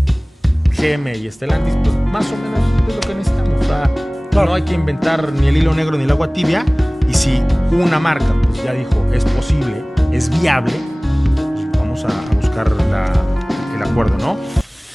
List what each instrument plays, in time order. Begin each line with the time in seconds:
0.07 kick, closed hi-hat
0.44 upright bass D#2, kick, closed hi-hat
0.66 kick
0.79 snare, closed hi-hat
1.14 closed hi-hat
1.49 upright bass F#1, upright piano F3, tenor saxophone C#4, kick, closed hi-hat
1.84 upright piano F#3, kick, closed hi-hat
2.06 tenor saxophone F4
2.20 upright piano C#3, snare, closed hi-hat
2.55 upright bass F1, upright piano A#3, open hi-hat
2.79 kick
2.88 tenor saxophone C#4, closed hi-hat
3.26 upright bass F#1, tenor saxophone C#4, upright piano F4, kick, closed hi-hat
3.61 snare, closed hi-hat
3.85 kick
3.96 upright piano F#4, closed hi-hat
4.32 upright bass D#2, upright piano D#3, kick, closed hi-hat
4.67 upright piano F#3, closed hi-hat
5.02 upright piano D#3, snare, closed hi-hat
5.37 upright bass C#2, upright piano C#4, open hi-hat
5.61 kick
5.72 upright piano D#3, closed hi-hat
6.09 upright bass D#2, upright piano D#4, kick, closed hi-hat
6.43 upright piano D#3, snare, closed hi-hat
6.67 kick
6.79 upright piano F#4, kick, closed hi-hat
7.02 kick
7.14 upright bass F#1, upright piano F3, tenor saxophone C#4, kick, closed hi-hat
7.49 upright piano F#3, kick, closed hi-hat
7.72 tenor saxophone F4
7.85 upright piano C#3, snare, closed hi-hat
8.20 upright bass F1, upright piano A#3, closed hi-hat
8.43 kick
8.55 tenor saxophone C#4, closed hi-hat
8.91 upright bass F#1, tenor saxophone C#4, upright piano F4, kick, closed hi-hat
9.26 snare, closed hi-hat
9.50 kick
9.61 upright piano F#4, closed hi-hat
9.97 upright bass D#2, upright piano D#3, kick, closed hi-hat
10.19 snare
10.32 upright piano F#3, closed hi-hat
10.67 upright piano D#3, snare, closed hi-hat
11.02 upright bass C#2, upright piano C#4, open hi-hat
11.26 kick
11.37 upright piano D#3, closed hi-hat
11.73 upright bass D#2, upright piano D#4, kick, closed hi-hat
12.08 upright piano D#3, snare, closed hi-hat
12.32 kick
12.44 upright piano F#4, kick, closed hi-hat
12.66 kick
12.79 upright bass F#1, upright piano F3, tenor saxophone C#4, kick, closed hi-hat
13.14 upright piano F#3, kick, closed hi-hat
13.35 tenor saxophone F4
13.49 upright piano C#3, snare, closed hi-hat
13.85 upright bass F1, upright piano A#3, closed hi-hat
14.08 kick
14.18 tenor saxophone C#4, closed hi-hat
14.56 upright bass F#1, tenor saxophone C#4, upright piano F4, kick, closed hi-hat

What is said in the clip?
GM y Stellantis, pues más o menos es lo que necesitamos. O sea, Claro. No hay que inventar ni el hilo negro ni el agua tibia. Y si una marca, pues ya dijo, es posible, es viable, pues vamos a, a buscar la- el acuerdo, ¿no?